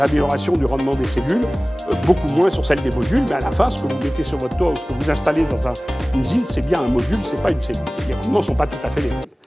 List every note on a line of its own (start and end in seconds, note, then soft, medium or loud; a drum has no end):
0.00 0.51 G3 medium
0.00 0.51 A#3 medium
0.00 0.51 F4 medium
0.00 0.26 D5 medium
0.05 kick loud
0.05 snare loud
0.05 closed hi-hat medium
0.05 shaker soft
0.18 0.49 G2 loud
0.18 0.49 D4 medium
0.18 0.49 F4 medium
0.18 0.49 G4 medium
0.18 0.49 A4 medium
0.18 closed hi-hat soft
0.30 open hi-hat loud
0.30 shaker medium
0.43 closed hi-hat soft
0.43 shaker soft
0.54 0.64 C2 loud
0.54 4.47 A#3 medium
0.54 4.47 D#4 medium
0.54 2.51 C5 medium
0.54 kick loud
0.54 closed hi-hat soft
0.54 shaker soft
0.68 closed hi-hat soft
0.68 shaker soft
0.79 0.98 C4 loud
0.79 0.98 D#4 loud
0.79 0.98 G4 loud
0.79 0.99 A#4 loud
0.79 open hi-hat loud
0.79 shaker medium
0.93 1.01 C2 loud
0.93 closed hi-hat medium
0.93 shaker soft
1.04 1.30 C5 loud
1.04 kick loud
1.04 snare loud
1.04 closed hi-hat medium
1.04 shaker soft
1.17 1.26 C3 loud
1.17 1.54 C4 medium
1.17 1.54 D#4 medium
1.17 1.54 G4 medium
1.17 1.54 A#4 medium
1.17 closed hi-hat soft
1.28 1.37 A#3 medium
1.28 1.37 D4 medium
1.28 1.37 D#4 medium
1.28 1.37 G4 medium
1.28 1.52 D5 loud
1.28 open hi-hat loud
1.28 shaker medium
1.42 1.50 C2 medium
1.42 1.49 A#3 loud
1.42 1.49 D4 medium
1.42 1.49 D#4 medium
1.42 1.49 G4 loud
1.42 closed hi-hat soft
1.42 shaker soft
1.54 1.63 G2 medium
1.54 1.79 D#5 loud
1.54 kick loud
1.54 closed hi-hat medium
1.54 shaker soft
1.67 closed hi-hat soft
1.67 shaker soft
1.79 2.04 F5 loud
1.79 open hi-hat loud
1.79 shaker medium
1.91 2.18 F2 medium
1.91 2.03 C4 loud
1.91 2.03 D#4 medium
1.91 2.03 G4 loud
1.91 2.04 A#4 loud
1.91 snare soft
1.91 closed hi-hat medium
1.91 shaker soft
2.03 2.26 D#5 loud
2.03 kick loud
2.03 snare loud
2.03 closed hi-hat medium
2.03 shaker soft
2.16 2.25 C2 medium
2.16 2.47 C4 medium
2.16 2.47 D#4 medium
2.16 2.47 G4 medium
2.16 2.47 A#4 medium
2.16 closed hi-hat soft
2.28 2.38 A#2 medium
2.28 2.47 G5 loud
2.28 open hi-hat loud
2.28 shaker medium
2.42 closed hi-hat soft
2.42 shaker soft
2.46 2.53 D5 medium
2.53 2.62 C2 loud
2.53 8.44 C5 medium
2.53 3.76 C5 loud
2.53 kick loud
2.53 closed hi-hat soft
2.53 shaker soft
2.66 closed hi-hat soft
2.66 shaker soft
2.77 2.97 C4 loud
2.77 2.97 D#4 medium
2.77 2.97 G4 loud
2.77 2.97 A#4 loud
2.77 kick medium
2.77 open hi-hat loud
2.77 shaker medium
2.91 2.99 C2 loud
2.91 closed hi-hat medium
2.91 shaker soft
3.03 kick loud
3.03 snare loud
3.03 closed hi-hat medium
3.03 shaker soft
3.15 3.24 C3 loud
3.15 3.52 C4 medium
3.15 3.52 D#4 medium
3.15 3.52 G4 medium
3.15 3.52 C5 medium
3.15 closed hi-hat soft
3.27 3.35 A#3 loud
3.27 3.35 D4 medium
3.27 3.35 D#4 medium
3.27 3.36 G4 loud
3.27 open hi-hat loud
3.27 shaker medium
3.40 3.49 C2 medium
3.40 3.52 A#3 medium
3.40 3.52 D4 medium
3.40 3.52 D#4 medium
3.40 3.52 G4 medium
3.40 closed hi-hat soft
3.40 shaker soft
3.52 3.61 D#2 loud
3.52 kick loud
3.52 closed hi-hat soft
3.52 shaker soft
3.65 3.96 G2 medium
3.65 closed hi-hat soft
3.65 shaker soft
3.77 4.28 C5 medium
3.77 open hi-hat loud
3.77 shaker medium
3.90 4.01 C4 medium
3.90 4.02 D#4 medium
3.90 4.02 G4 loud
3.90 4.00 C5 loud
3.90 closed hi-hat medium
3.90 shaker soft
4.02 kick loud
4.02 snare loud
4.02 closed hi-hat medium
4.02 shaker soft
4.15 4.45 C4 medium
4.15 4.46 D#4 medium
4.15 4.46 G4 medium
4.15 4.46 C5 medium
4.15 closed hi-hat soft
4.26 4.36 C2 medium
4.26 4.50 G5 loud
4.26 open hi-hat loud
4.26 shaker medium
4.40 closed hi-hat soft
4.40 shaker soft
4.51 4.61 G1 medium
4.51 8.44 G3 medium
4.51 6.48 F4 medium
4.51 5.02 F5 loud
4.51 kick loud
4.51 closed hi-hat soft
4.51 shaker soft
4.65 closed hi-hat soft
4.65 shaker soft
4.76 4.95 D4 loud
4.76 4.95 F4 medium
4.76 4.95 G4 loud
4.76 4.95 A#4 loud
4.76 open hi-hat loud
4.76 shaker medium
4.89 4.98 G1 loud
4.89 closed hi-hat medium
4.89 shaker soft
5.01 5.52 D5 medium
5.01 kick loud
5.01 snare loud
5.01 closed hi-hat soft
5.01 shaker soft
5.14 5.22 G2 loud
5.14 5.50 D4 medium
5.14 5.50 F4 medium
5.14 5.50 G4 medium
5.14 5.51 A#4 medium
5.14 closed hi-hat soft
5.25 5.33 A#3 medium
5.25 5.34 D4 medium
5.25 5.34 F4 medium
5.25 5.34 A4 medium
5.25 open hi-hat loud
5.25 shaker medium
5.38 5.47 G1 medium
5.38 5.46 A#3 loud
5.38 5.46 D4 medium
5.38 5.46 F4 medium
5.38 5.46 A4 loud
5.38 closed hi-hat soft
5.38 shaker soft
5.50 5.60 D2 medium
5.50 6.02 C5 medium
5.50 kick loud
5.50 closed hi-hat medium
5.50 shaker soft
5.64 closed hi-hat soft
5.64 shaker soft
5.75 open hi-hat loud
5.75 shaker medium
5.88 6.15 C2 medium
5.88 6.00 D4 loud
5.88 6.00 F4 loud
5.88 6.00 G4 loud
5.88 6.00 A#4 loud
5.88 snare soft
5.88 closed hi-hat soft
5.88 shaker soft
6.00 6.46 A#4 medium
6.00 kick loud
6.00 snare loud
6.00 closed hi-hat medium
6.00 shaker soft
6.13 6.21 G1 medium
6.13 6.44 D4 medium
6.13 6.44 F4 medium
6.13 6.44 G4 medium
6.13 6.44 A#4 medium
6.13 closed hi-hat soft
6.25 6.34 F2 medium
6.25 open hi-hat loud
6.25 shaker medium
6.38 closed hi-hat soft
6.38 shaker soft
6.50 6.59 G1 medium
6.50 8.46 G4 medium
6.50 6.74 D5 loud
6.50 kick loud
6.50 closed hi-hat medium
6.50 shaker soft
6.63 closed hi-hat soft
6.63 shaker soft
6.74 6.93 D4 medium
6.74 6.93 F4 medium
6.74 6.93 G4 loud
6.74 6.94 A4 loud
6.74 8.19 D5 medium
6.74 open hi-hat loud
6.74 shaker medium
6.88 6.96 G1 loud
6.88 closed hi-hat medium
6.88 shaker soft
6.99 kick loud
6.99 snare loud
6.99 closed hi-hat medium
6.99 shaker soft
7.12 7.21 G2 loud
7.12 7.49 D4 medium
7.12 7.49 F4 medium
7.12 7.49 G4 medium
7.12 7.49 A#4 medium
7.12 closed hi-hat soft
7.23 7.32 A#3 loud
7.23 7.32 D4 medium
7.23 7.32 F4 medium
7.23 7.32 A4 loud
7.23 open hi-hat loud
7.23 shaker medium
7.37 7.45 G1 medium
7.37 7.48 A#3 medium
7.37 7.48 D4 medium
7.37 7.48 F4 medium
7.37 7.49 A4 medium
7.37 closed hi-hat soft
7.37 shaker soft
7.49 kick loud
7.49 closed hi-hat medium
7.49 shaker soft
7.62 closed hi-hat soft
7.62 shaker soft
7.73 7.83 D2 medium
7.73 open hi-hat loud
7.73 shaker medium
7.87 7.98 D4 loud
7.87 7.98 F4 medium
7.87 7.98 G4 loud
7.87 7.99 A#4 loud
7.87 closed hi-hat medium
7.87 shaker soft
7.98 kick loud
7.98 snare loud
7.98 closed hi-hat medium
7.98 shaker soft
8.11 8.42 G2 loud
8.11 8.42 D4 medium
8.11 8.42 F4 medium
8.11 8.42 G4 medium
8.11 8.42 A4 medium
8.11 closed hi-hat soft
8.23 open hi-hat loud
8.23 shaker medium
8.37 closed hi-hat medium
8.37 shaker soft
8.48 8.57 C2 medium
8.48 9.24 A#3 medium
8.48 9.24 D#4 medium
8.48 9.24 C5 medium
8.48 kick loud
8.48 closed hi-hat medium
8.48 shaker soft
8.61 closed hi-hat soft
8.61 shaker soft
8.72 8.92 C4 loud
8.72 8.92 D#4 medium
8.72 8.92 G4 loud
8.72 8.92 A#4 loud
8.72 open hi-hat loud
8.72 shaker medium
8.86 8.94 C2 loud
8.86 closed hi-hat medium
8.86 shaker soft
8.98 9.21 C5 medium
8.98 kick loud
8.98 snare loud
8.98 closed hi-hat medium
8.98 shaker soft
9.10 9.19 C3 loud
9.10 9.24 C4 medium
9.10 9.24 D#4 medium
9.10 9.24 G4 medium
9.10 9.24 A#4 medium
9.10 closed hi-hat soft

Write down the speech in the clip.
améliorations du rendement des cellules, euh, beaucoup moins sur celle des modules, mais à la fin, ce que vous mettez sur votre toit ou ce que vous installez dans une usine, c'est bien un module, ce n'est pas une cellule. les rendements ne sont pas tout à fait les mêmes.